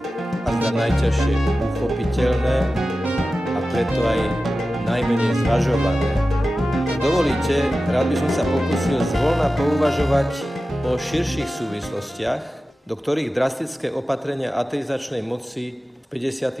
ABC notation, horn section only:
X:1
M:4/4
L:1/8
Q:1/4=211
K:Bbm
V:1 name="Horn section"
[B,F]3 [CA] [DB] [CA] [DB] [DB] | [Fc] [Fd]2 z4 [B,G]- | [B,G]3 [CA]2 [DB]2 [C=A]- | [C=A] [CA]2 [Ec]4 [B,F]- |
[B,F]3 [CA] [DB] [CA] [DB] [DB] | [Fc] [Fd]2 z4 z | [EB] [Ec]2 [DB]2 [CA] [B,G] [=A,F]- | [=A,F] [A,F]2 [C=A] [Ec] [CA]2 z |
z8 | z8 | z8 | z8 |]